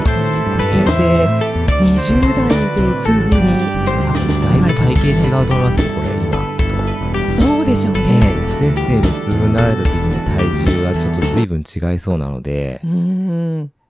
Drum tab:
CC |------------|------------|------------|x-----------|
HH |x-x-x-x-x-x-|x-x-x-x-x-x-|x-x-x-------|--x-x-x-x-x-|
SD |------o-----|------o-----|------oo----|------o-----|
T2 |------------|------------|---------o--|------------|
FT |------------|------------|----------oo|------------|
BD |o-----------|o---o-------|o-----------|o-----o-----|

CC |------------|------------|------------|
HH |x-x-x-x-x-x-|x-x-x-x-x-x-|x-x-x-x-x---|
SD |------o-----|------o-----|------o---oo|
T2 |------------|------------|------------|
FT |------------|------------|------------|
BD |o-----o-----|o-----o-----|o-----o-----|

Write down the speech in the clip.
ということで、20代で痛風に、多分ね、だいぶ体型違うと思いますよ、これ、今と。そうでしょうねね。不摂生で痛風になられた時の体重はちょっと随分違いそうなのでう、ーん。